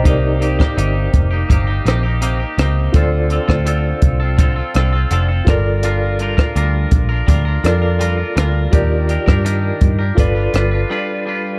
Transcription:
<<
  \new Staff \with { instrumentName = "Reed electric piano" } { \time 4/4 \key c \dorian \tempo 4 = 83 << { <c'' ees''>16 r2. r8. | r1 | r1 | r1 | } \\ { <ees' g' bes' d''>1 | <f' a' c'' d''>2.~ <f' a' c'' d''>8 <f' a' bes' d''>8~ | <f' a' bes' d''>2~ <f' a' bes' d''>8 <f' a' bes' d''>4. | <f' g' bes' d''>2 <f' a' b' d''>2 | } >> }
  \new Staff \with { instrumentName = "Clean electric guitar" } { \time 4/4 \key c \dorian <c bes ees' g'>8 <c bes ees' g'>16 <bes ees' g'>16 <c bes ees' g'>8. <bes ees' g'>16 <c bes ees' g'>16 <bes ees' g'>16 <c bes ees' g'>16 <bes ees' g'>16 <c bes ees' g'>16 <bes ees' g'>16 <c bes ees' g'>8 | <d c' f' a'>8 <d c' f' a'>16 <c' f' a'>16 <d c' f' a'>8. <c' f' a'>16 <d c' f' a'>16 <c' f' a'>16 <d c' f' a'>16 <c' f' a'>16 <d c' f' a'>16 <c' f' a'>16 <g d' f' bes'>8 | <g d' f' bes'>8 <g d' f' bes'>16 <d' f' bes'>16 <g d' f' bes'>8. <d' f' bes'>16 <g d' f' bes'>16 <d' f' bes'>16 <g d' f' bes'>16 <d' f' bes'>16 <g d' f' bes'>16 <d' f' bes'>16 <g d' f' bes'>8 | <ees d' g' bes'>8 <ees d' g' bes'>16 <d' g' bes'>16 <ees d' g' bes'>8. <d' g' bes'>16 <g d' f' b'>16 <d' f' b'>16 <g d' f' b'>16 <d' f' b'>16 <g d' f' b'>8 <g d' f' b'>8 | }
  \new Staff \with { instrumentName = "Picked electric bass" } { \clef bass \time 4/4 \key c \dorian c,4 g,,8 f,,8 g,,8 bes,,4 des,8 | d,8. d,8. c,4 c,8 f,,8 g,,8~ | g,,4 d,8 bes,,8 d,8 f,4 d,8 | ees,8. g,8. g,8 g,,8 g,,8 r4 | }
  \new DrumStaff \with { instrumentName = "Drums" } \drummode { \time 4/4 <hh bd>8 hh16 <bd ss>16 hh8 <hh bd>8 <hh bd>8 <hh ss>8 hh8 <hh ss>8 | <hh bd>8 hh16 <bd ss>16 hh8 <hh bd>8 <hh bd>8 <hh ss>8 hh8 <hh bd ss>8 | hh8 hh16 <bd ss>16 hh8 <hh bd>8 <hh bd>8 <hh ss>8 hh8 <hh ss>8 | <hh bd>8 hh16 <bd ss>16 hh8 <hh bd>8 <hh bd>8 <hh ss>8 r4 | }
>>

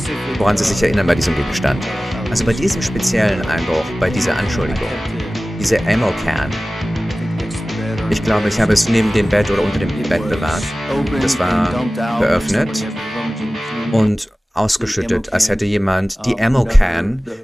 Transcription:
<<
  \new Staff \with { instrumentName = "Distorted electric guitar" } { \clef bass \time 4/4 \key b \dorian \tempo 4 = 102 <b, fis b>8 <b, fis>16 <b, fis>16 <b, fis>8 <b, fis>16 <b, fis>16 <b, fis b>8 <b, fis>16 <b, fis>16 <b, fis b>8 <b, fis>16 <b, fis>16 | <b, fis>8 <b, fis>16 <b, fis>16 <b, fis>8 <b, fis>16 <b, fis>16 <b, fis b>8 <b, fis>16 <b, fis>16 <b, fis b>8 <b, fis>16 <b, fis>16 | <a, e a>8 <a, e>16 <a, e>16 <a, e>8 <a, e>16 <a, e>16 <a, e a>8 <a, e>16 <a, e>16 <a, e a>8 <a, e>16 <a, e>16 | <a, e>8 <a, e>16 <a, e>16 <a, e>8 <a, e>16 <a, e>16 <a, e a>8 <a, e>16 <a, e>16 <a, e a>8 <a, e>16 <a, e>16 |
<d a d'>8 <d a>16 <d a>16 <d a>8 <d a>16 <d a>16 <d a d'>8 <d a>16 <d a>16 <d a d'>8 <d a>16 <d a>16 | <d a>8 <d a>16 <d a>16 <d a>8 <d a>16 <d a>16 <d a d'>8 <d a>16 <d a>16 <d a d'>8 <d a>16 <d a>16 | }
  \new Staff \with { instrumentName = "Distorted electric guitar" } { \clef bass \time 4/4 \key b \dorian <b, fis b>8 <b, fis>16 <b, fis>16 <b, fis>8 <b, fis>16 <b, fis>16 <b, fis b>8 <b, fis>16 <b, fis>16 <b, fis b>8 <b, fis>16 <b, fis>16 | <b, fis>8 <b, fis>16 <b, fis>16 <b, fis>8 <b, fis>16 <b, fis>16 <b, fis b>8 <b, fis>16 <b, fis>16 <b, fis b>8 <b, fis>16 <b, fis>16 | <a, e a>8 <a, e>16 <a, e>16 <a, e>8 <a, e>16 <a, e>16 <a, e a>8 <a, e>16 <a, e>16 <a, e a>8 <a, e>16 <a, e>16 | <a, e>8 <a, e>16 <a, e>16 <a, e>8 <a, e>16 <a, e>16 <a, e a>8 <a, e>16 <a, e>16 <a, e a>8 <a, e>16 <a, e>16 |
<d a d'>8 <d a>16 <d a>16 <d a>8 <d a>16 <d a>16 <d a d'>8 <d a>16 <d a>16 <d a d'>8 <d a>16 <d a>16 | <d a>8 <d a>16 <d a>16 <d a>8 <d a>16 <d a>16 <d a d'>8 <d a>16 <d a>16 <d a d'>8 <d a>16 <d a>16 | }
  \new Staff \with { instrumentName = "Picked electric bass" } { \clef bass \time 4/4 \key b \dorian b,,8 b,,8 b,,8 b,,8 b,,8 a,,8 b,,8 b,,8 | b,,8 b,,8 b,,8 b,,8 b,,8 b,,8 b,,8 g,,8 | a,,8 a,,8 a,,8 a,,8 a,,8 g,,8 a,,8 a,,8 | a,,8 a,,8 a,,8 a,,8 a,,8 a,,8 a,,8 cis,8 |
d,8 d,8 d,8 d,8 d,8 b,,8 d,8 d,8 | r1 | }
  \new DrumStaff \with { instrumentName = "Drums" } \drummode { \time 4/4 <bd rb>8 bd16 bd16 <rb sn>8 bd16 bd16 <bd rb>8. bd16 <rb sn>8 bd16 bd16 | <bd rb>8 bd16 bd16 <rb sn>8 bd16 bd16 <bd sn>16 sn8 tommh16 toml8 tomfh16 tomfh16 | <bd rb>8 bd16 bd16 <rb sn>8 bd16 bd16 <bd rb>8. bd16 <rb sn>8 bd16 bd16 | <bd rb>8 bd16 bd16 <rb sn>8 bd16 bd16 <bd rb>8. bd16 <rb sn>8 bd16 bd16 |
<bd rb>8 bd16 bd16 <rb sn>8 bd16 bd16 <bd rb>8. bd16 <rb sn>8 bd16 bd16 | r4 r4 r4 r4 | }
>>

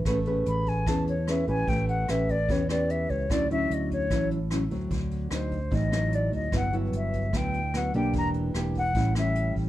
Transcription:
<<
  \new Staff \with { instrumentName = "Flute" } { \time 4/4 \key a \major \tempo 4 = 148 r4 b''8 gis''8 a''8 cis''8 e''8 gis''8 | g''8 fis''8 e''8 d''8 cis''8 d''8 e''8 cis''8 | d''8 e''8 dis''8 cis''4 r4. | r4 c''4 ees''4 d''8 ees''8 |
fis''8 r8 e''4 g''4 fis''8 g''8 | bes''8 r4 fis''4 e''4 r8 | }
  \new Staff \with { instrumentName = "Nylon-string guitar" } { \time 4/4 \key a \major << { <cis' gis' b'>8 <cis' gis' b'>4. <cis' gis' b'>8 r8 <cis' gis' b'>8 <cis' g' b'>8~ | <cis' g' b'>4 <cis' g' b'>8 r8 <cis' g' b'>8 <cis' g' b'>4. | <fis cis' e'>8 <fis cis' e'>4. <fis cis' e'>8 r8 <fis cis' e'>8 <fis c'>8~ | <fis c'>4 <fis c' ees'>8 r8 <fis c' ees'>8 <fis c' ees'>4. |
<fis b e'>8 <fis b e'>4. <fis b e'>8 r8 <fis b e'>8 <bes d' g'>8~ | <bes d' g'>4 <bes d' g'>8 r8 <g cis' e'>8 <g cis' e'>4. | } \\ { a2 e2 | a2 e2 | d2 a,2 | d2 a,2 |
g,2 d2 | e2 a,2 | } >> }
  \new Staff \with { instrumentName = "Fingered electric bass" } { \clef bass \time 4/4 \key a \major a,,4 a,,4 e,4. a,,8 | a,,4 a,,4 e,4. cis,8 | d,4 d,4 a,,4. d,8 | d,4 d,4 a,,4. d,8 |
g,,4 g,,4 d,4. b,,8 | e,,4 e,,4 a,,4. a,,8 | }
  \new DrumStaff \with { instrumentName = "Drums" } \drummode { \time 4/4 <hh bd ss>8 hh8 hh8 <hh bd>8 <hh bd ss>8 hh8 <hh ss>8 <hh bd>8 | <hh bd>8 hh8 <hh ss>8 <hh bd>8 <hh bd>8 <hh ss>8 hh8 <hh bd>8 | <hh bd ss>8 hh8 hh8 <hh bd>8 <hh bd ss>8 hh8 <hh ss>8 <hh bd>8 | <hh bd>8 hh8 <hh ss>8 <hh bd>8 <hh bd>8 <hh ss>8 hh8 <hh bd>8 |
<hh bd ss>8 hh8 hh8 <hh bd>8 <hh bd ss>8 hh8 <hh ss>8 <hh bd>8 | <hh bd>8 hh8 <hh ss>8 <hh bd>8 <hh bd>8 <hh ss>8 hh8 <hh bd>8 | }
>>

